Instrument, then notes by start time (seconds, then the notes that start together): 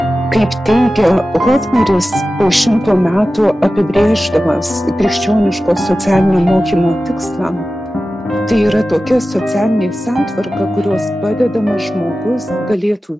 upright piano
Already playing: F2
0.00 C3 F5
0.35 C4
0.69 G#4 G#5
1.06 F4
1.40 G#3 C6
1.76 G2 B5
2.13 D3 G5
2.52 B3
2.88 G4
3.25 D4
3.62 G3
3.95 F2 D5
4.33 F3 D5
4.70 B3
5.04 G4 F5
5.44 D4
5.76 G3 G#5
6.12 D#2 G5
6.47 D#3 F5
6.87 C4
7.23 G4
7.57 D#4
7.95 G3
8.25 G#2
8.30 C5
8.65 D#3 C5
9.04 C4
9.39 G4 D#5
9.78 D#4
10.15 G3 G5
10.52 G#2 F5
10.91 D#3 D#5
11.30 C4
11.67 F#4 D5
12.09 D#4
12.48 F#3 C5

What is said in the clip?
Kaip teigia Hofneris, po šimto metų apibrėždamas krikščioniško socialinio mokymo tikslą, Tai yra tokia socialinė santvarka, kurios padedamas žmogus galėtų